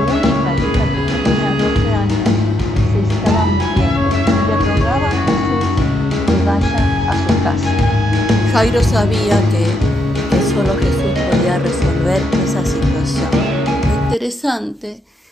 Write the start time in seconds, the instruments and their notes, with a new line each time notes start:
Already playing: fingered electric bass C#2
0.07 clean electric guitar C#3 G#3, snare, ride
0.12 harmonica E5
0.23 fingered electric bass C#2, clean electric guitar C#3 A#3, snare, ride
0.30 harmonica C#5
0.44 harmonica B4
0.57 clean electric guitar C#3 A#3, kick, snare, ride
0.62 harmonica G#4
0.74 fingered electric bass C#2, clean electric guitar C#3 B3, harmonica B4, kick, snare, ride
0.94 harmonica G#4
1.08 clean electric guitar C#3 B3, harmonica G#4, snare, ride
1.25 fingered electric bass C#2, clean electric guitar C#3 A#3, snare, ride
1.58 clean electric guitar C#3 A#3, snare, ride
1.75 fingered electric bass G#1, clean electric guitar G#2 D#3, kick, snare, ride
2.08 clean electric guitar G#2 D#3, snare, ride
2.24 fingered electric bass G#1, clean electric guitar G#2 F3, snare, ride
2.59 clean electric guitar G#2 F3, kick, snare, ride
2.76 fingered electric bass G#1, clean electric guitar G#2 F#3, kick, snare, ride
3.10 clean electric guitar G#2 F#3, snare, ride
3.25 fingered electric bass F1, clean electric guitar G#2 F3, harmonica B5, snare, ride
3.60 clean electric guitar G#2 F3, harmonica G#5, snare, ride
3.75 fingered electric bass F#1, clean electric guitar F#2 C#3, kick, snare, ride
3.80 harmonica E5
3.97 harmonica C#5
4.10 clean electric guitar F#2 C#3, harmonica E5, snare, ride
4.25 fingered electric bass F#1, clean electric guitar F#2 D#3, snare, ride
4.31 harmonica C#5
4.47 harmonica C#5
4.58 clean electric guitar F#2 D#3, kick, snare, ride
4.64 harmonica G#4
4.75 fingered electric bass F#1, clean electric guitar F#2 E3, kick, snare, ride
4.80 harmonica C#5
4.96 harmonica G#4
5.09 clean electric guitar F#2 E3, snare, ride
5.13 harmonica F#4
5.24 fingered electric bass F#1, clean electric guitar F#2 D#3, snare, ride
5.60 clean electric guitar F#2 D#3, snare, ride
5.77 fingered electric bass C#2, clean electric guitar C#3 G#3, kick, snare, ride
6.11 clean electric guitar C#3 G#3, snare, ride
6.27 fingered electric bass F2, clean electric guitar C#3 A#3, snare, ride
6.61 clean electric guitar C#3 A#3, harmonica G#5, kick, snare, ride
6.77 fingered electric bass F#1, clean electric guitar F#2 C#3, kick, snare, ride
6.98 harmonica G#5
7.11 clean electric guitar F#2 E3, snare, ride
7.28 fingered electric bass F#1, clean electric guitar F#2 D#3, snare, ride
7.61 clean electric guitar F#2 D#3, harmonica G#5, snare, ride
7.78 fingered electric bass G#1, clean electric guitar G#2 D#3, kick, snare, ride
7.82 harmonica G#5
8.11 clean electric guitar G#2 D#3, snare, ride
8.28 fingered electric bass G#1, clean electric guitar G#2 F3, snare, ride
8.62 clean electric guitar G#2 F3, kick, snare, ride
8.80 fingered electric bass G#1, clean electric guitar G#2 F#3, kick, snare, ride
9.14 clean electric guitar G#2 F#3, snare, ride
9.30 fingered electric bass G#1, clean electric guitar G#2 F3, snare, ride
9.62 clean electric guitar G#2 F3, snare, ride
9.80 fingered electric bass C#2, clean electric guitar C#3 G#3, kick, snare, ride
10.14 clean electric guitar C#3 G#3, snare, ride
10.30 fingered electric bass C#2, clean electric guitar C#3 A#3, electric slide guitar G#4, snare, ride
10.50 electric slide guitar F4
10.64 clean electric guitar C#3 A#3, kick, snare, ride
10.80 fingered electric bass C#2, clean electric guitar C#3 B3, electric slide guitar A#4, kick, snare, ride
10.99 electric slide guitar C#5
11.14 clean electric guitar C#3 B3, electric slide guitar D#5, snare, ride
11.30 fingered electric bass C#2, clean electric guitar C#3 A#3, electric slide guitar B4, snare, ride
11.63 clean electric guitar C#3 A#3, snare, ride
11.80 fingered electric bass C#2, clean electric guitar C#3 G#3, kick, snare, ride
12.13 clean electric guitar C#3 G#3, snare, ride
12.30 fingered electric bass C#2, clean electric guitar C#3 A#3, snare, ride
12.65 clean electric guitar C#3 A#3, kick, snare, ride
12.81 fingered electric bass C#2, clean electric guitar C#3 B3, kick, snare, ride
13.14 clean electric guitar C#3 B3, snare, ride
13.32 fingered electric bass C#2, clean electric guitar C#3 A#3, electric slide guitar G#4 E5, snare, ride
13.50 electric slide guitar F4 C#5
13.66 clean electric guitar C#3 A#3, electric slide guitar G#5, snare, ride
13.83 fingered electric bass C#2, clean electric guitar C#3 G#3, kick, snare, ride